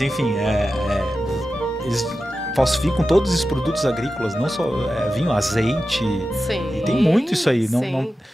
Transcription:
Already playing: A#1 D6
0.07 G3 A#3 D4 G4 C5
0.18 A#2 D3 G3 A#3 D4 G4 A#4 C6
0.24 A#5
0.34 G3 A#3 D4 G4
0.45 C2 C3 D#3 G3 C4 D4 G4 D#5 D#6
0.60 G3 C4 D4 G4 D5 D6
0.72 C3 D#3 G3 C4 D4 G4 C5 C6
0.87 G3 C4 D4 G4 D#5 D#6
0.98 G3 C4 D4 G4 C5 C6
1.13 G3 C4 D4 G4 A#4 A#5
1.25 C3 D#3 G3 C4 D4 G4 A#4 A#5
1.40 G3 C4 D4 G4 C5 C6
1.52 A#1 A#2 D3 F3 A#3 D4 A#4 D5 D6
1.60 A#4 A#5 C6
1.66 F3 A#3 D4 A#4
1.78 A#2 D3 F3 A#3 D4 A#4 C5 C6
1.92 F3 A#3 D4 A#4 A#5
2.04 A#1 G3 A#3 D4 A#4 D5 D6
2.19 G3 A#3 D4 A#4 F5 F6
2.31 A#2 D3 G3 A#3 D4 A#4 G5 A6
2.37 G6
2.46 G3 A#3 D4 A#4
2.57 C2 C3 D#3 G3 C4 D4 G4 D#5 D#6
2.71 G3 C4 D4 G4 D5 D6
2.83 C3 D#3 G3 C4 D4 G4 C5 C6
2.98 G3 C4 D4 G4 D#5 D#6
3.10 G3 C4 D4 G4 C5 D6
3.15 C6
3.25 G3 C4 D4 G4 A#4
3.36 C3 D#3 G3 C4 D4 G4 A#4 A#5
3.52 G3 C4 D4 G4 C5 C6
3.63 A#1 A#2 D3 F3 A#3 D4 A#4 D5 D6
3.71 D#5 D#6
3.78 F3 A#3 D4 A#4
3.90 A#2 D3 F3 A#3 D4 A#4 F5 F6
4.03 A#3 D4 A#4 F5 F6 G6
4.08 F3
4.16 A#1 G3 A#3 D4 A#4 F5 F6
4.32 G3 A#3 D4 A#4 D#5 D#6
4.43 A#2 D3 G3 A#3 D4 A#4 D5 F6
4.49 D6
4.58 G3 A#3 D4 A#4
4.70 C2 C3 D#3 G3 C4 D4 G4 C5 C6
4.85 G3 C4 D4 G4 D5
4.96 C3 D#3 G3 C4 D4 G4 D#5 D#6
5.09 D4 G4 D6 D#6
5.13 G3 C4 D5
5.22 G3 C4 D4 G4 D#5 D#6
5.38 G3 C4 D4 G4 D#5 D#6
5.49 C3 D#3 G3 C4 D4 G4 F5 F6
5.64 G3 C4 D4 G4 D#5 D#6
5.76 A#1 A#2 D3 F3 A#3 D4 A#4 D5 D6
5.91 F3 A#3 D4 A#4 C5 C6
6.02 A#2 D3 F3 A#3 D4 A#4 A#5
6.18 F3 A#3 D4 A#4 A#5
6.29 C2 G3 C4 D4 C5 C6
6.44 C4 D4 C5
6.56 C3 G3 C4 D4 C5
6.71 C4 D4 C5
6.83 C2 C3 G3 D#4 G4 C5 D#5 D#6

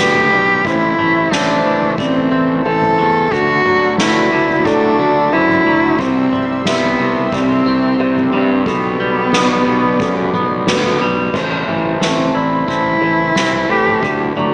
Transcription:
Already playing: B3 B4 D5 D6
0.00 D2 B2 G4 B4
0.15 floor tom, mid tom
0.32 B1 G3
0.64 A1 A2 E4 C5 E5 A5 E6, kick, floor tom
0.98 A1 A3, mid tom
1.31 A1 C4 D4 E5, snare, floor tom
1.65 A1 E3
1.82 floor tom
1.98 A1 A3 C4 D5, kick
2.32 A1 C4, floor tom
2.65 A1 E3 A4 C5
2.82 floor tom, mid tom
2.99 E2 A3
3.32 D2 D3 F#4 A4 D5 E6, kick, floor tom
3.65 D2 F#3, mid tom
3.98 D2 A3 E4 B4, snare, floor tom
4.32 D2 D3
4.48 floor tom
4.65 A2 F#3 D4 A4, kick
4.99 D2 A3, floor tom
5.33 F#2 D3 E4 C5
5.49 floor tom, mid tom
5.67 D2 F#3
5.98 C2 C3 C4 G4 C5 E5 C6, kick, floor tom
6.32 C2 G3, mid tom
6.65 C2 B3 E5, snare, floor tom
7.00 C2 C3
7.16 floor tom
7.32 C2 G3 C4 D5, kick
7.66 C2 C4, floor tom
7.99 C2 C3 C5
8.16 floor tom, mid tom
8.33 G2 G3 C4
8.66 B1 B2 B3 A4 D5 B5 D6, kick, floor tom
9.00 B1 G3
9.33 B1 B3 B4, snare, floor tom
9.67 B1 B2
9.83 floor tom
10.00 F#2 A4, kick
10.33 B1 B3, floor tom, mid tom
10.67 D2 B2 B4, snare, mid tom
10.84 floor tom, mid tom
11.01 B1 G3
11.34 A1 A2 E4 C5 A5 C6, kick, floor tom, crash
11.67 A1 E3 E5, mid tom
11.85 floor tom
12.01 A1 A3 C4 E5, snare
12.18 floor tom
12.35 A1 E4 D5
12.68 A1 C4 E4, kick
12.85 floor tom
13.02 A1 E3 C5
13.19 floor tom
13.36 C2 C4, snare
13.53 floor tom
13.69 A2 E3 G4
13.86 mid tom
14.03 D2 D3 A4 F#5 D6, kick, floor tom
14.36 D2 F#3 D5, mid tom

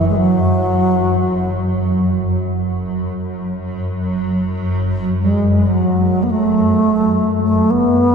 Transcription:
Already playing: F#2
0.09 G#3
0.16 F#3
5.21 G#3
5.57 G#3
5.67 F#3
6.23 B3
6.31 A3
7.44 A3
7.71 B3

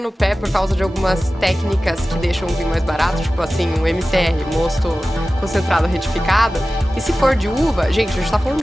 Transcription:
0.20 E2 E4, kick, closed hi-hat
0.33 E1, closed hi-hat
0.45 E1 E3 D5, open hi-hat
0.58 E1, closed hi-hat
0.70 D2, kick, closed hi-hat
0.84 A2 A4, closed hi-hat
0.96 E1 E2, open hi-hat
1.09 E3, closed hi-hat
1.21 E2, kick, closed hi-hat
1.35 E1
1.47 E2 E3, open hi-hat
1.60 closed hi-hat
1.72 D2, kick, closed hi-hat
1.86 A2, closed hi-hat
1.98 D1 E2, open hi-hat
2.08 E3 G5, closed hi-hat
2.23 E2, kick, closed hi-hat
2.36 E1, closed hi-hat
2.48 E1 E3, open hi-hat
2.62 E1, closed hi-hat
2.74 D2, kick, closed hi-hat
2.87 A2, closed hi-hat
2.99 E1 E2, open hi-hat
3.13 E3, closed hi-hat
3.25 E2, kick, closed hi-hat
3.38 E1
3.50 E2 E3, open hi-hat
3.76 D2, kick, closed hi-hat
3.89 A2, closed hi-hat
4.01 D1 E2, open hi-hat
4.14 E3, closed hi-hat
4.26 E2, kick, closed hi-hat
4.40 E1, closed hi-hat
4.52 E1 E3, open hi-hat
4.65 E1, closed hi-hat
4.77 D2, kick, closed hi-hat
4.90 A2, closed hi-hat
5.03 E1 E2, open hi-hat
5.16 E3, closed hi-hat
5.28 E2, kick, closed hi-hat
5.42 E1
5.53 E2 E3, open hi-hat
5.67 closed hi-hat
5.79 D2, kick, closed hi-hat
5.92 A2, closed hi-hat
6.04 D1 E2, open hi-hat
6.18 E3, closed hi-hat
6.30 E2, kick, closed hi-hat
6.43 E1, closed hi-hat
6.55 E1 E3, open hi-hat
6.68 E1, closed hi-hat
6.81 D2, kick, closed hi-hat
6.94 A2, closed hi-hat
7.06 E1 E2, open hi-hat
7.19 E3, closed hi-hat
7.32 E2, kick, closed hi-hat
7.45 E1
7.57 E1 E3, open hi-hat
7.70 kick, closed hi-hat
7.82 D2, kick, closed hi-hat
7.96 A2, closed hi-hat
8.08 D1 E2, open hi-hat
8.21 E3
8.33 E2, kick, closed hi-hat
8.47 E1, closed hi-hat

